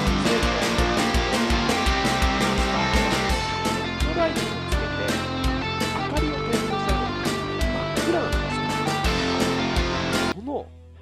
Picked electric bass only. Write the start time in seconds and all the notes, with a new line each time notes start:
0.07 F2
0.25 A#1
0.43 A#1
0.61 A#1
0.78 A#1
0.96 A#1
1.14 A#1
1.32 A#2
1.50 G1
1.68 F2
1.86 C2
2.04 C2
2.22 C2
2.40 C2
2.58 C2
2.76 C2
2.93 A2
3.12 C2
3.29 F1
3.47 F1
3.66 F1
4.01 F1
4.18 F1
4.37 F1
4.54 F1
4.72 F1
4.89 F1
5.08 F1
5.44 F1
5.63 F1
5.81 F1
5.99 F1
6.17 G1
6.35 G1
6.53 G1
6.89 G1
7.08 G1
7.25 G1
7.43 G1
7.61 G1
7.79 G1
7.96 G1
8.33 G1
8.50 G1
8.68 G1
8.86 G1
9.04 F1
9.22 F1
9.40 F1
9.76 F1
9.95 F1
10.13 F1